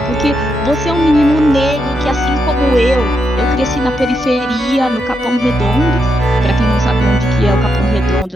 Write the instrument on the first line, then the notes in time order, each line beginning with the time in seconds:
pipe organ
Already playing: C#2 C#3
0.11 C#4 A4
0.32 A3 A5
0.52 E5
0.73 C#4 A4
0.93 D4 A5
1.13 C#4 E5
1.34 A4
1.54 C#4 A5
1.75 B1 B2 D5
1.94 D4 B4
2.15 F#3 F#5
2.35 D5
2.55 D4 B4
2.76 B5
2.96 D4 D5
3.16 B4
3.37 D4 F#5
3.56 D2 D3 D5
3.77 B3 B4
3.97 D4 F#5
4.17 D5
4.37 B3 B4
4.57 C#4 B5
4.78 B3 D5
4.97 B4
5.18 B3 F#5
5.38 B1 B2 D5
5.58 B3 A4
5.79 F#3 F#5
5.99 D5
6.19 B3 A4
6.40 C#4 A5
6.59 B3 D5
6.80 A4
7.00 B3 F#5
7.20 B1 B2 C#5
7.41 C#4 G#4
7.60 B3 F5
7.80 C#5
8.00 C#4 G#4